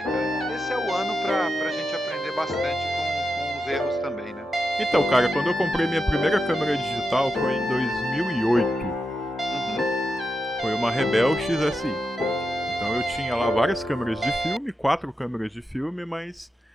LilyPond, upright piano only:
<<
  \new Staff \with { instrumentName = "Upright piano" } { \time 6/8 \key f \major \tempo 4. = 49 << { f''16 r2 r8. | r2. | r2. | r2. |
r2. | r2. | } \\ { <c' ees' g' bes' b' c''>4 r8 <c' ees' g' bes' c''>4 r8 | <c' f' a' bes' c''>4 r8 <c' f' a' des'' d''>4 r8 | <b d' f' g' a' b'>4 r8 <b d' f' g' des'' d''>4 r8 | <a c' f' a' b' c''>4 r8 <c' e' g' bes' c''>4 r8 |
<c' e' g' bes' c''>4 r8 <c' e' g' bes' c''>4 r8 | <c' f' aes' a' c''>4 r8 <c' f' a' d''>4 r8 | } >> }
  \new Staff \with { instrumentName = "Upright piano" } { \clef bass \time 6/8 \key f \major <c, c>2. | <f,, f,>2. | <g,, g,>2. | <c, c>4. <c, c>4.~ |
<c, c>4. <c, c>4. | <f,, f,>2. | }
>>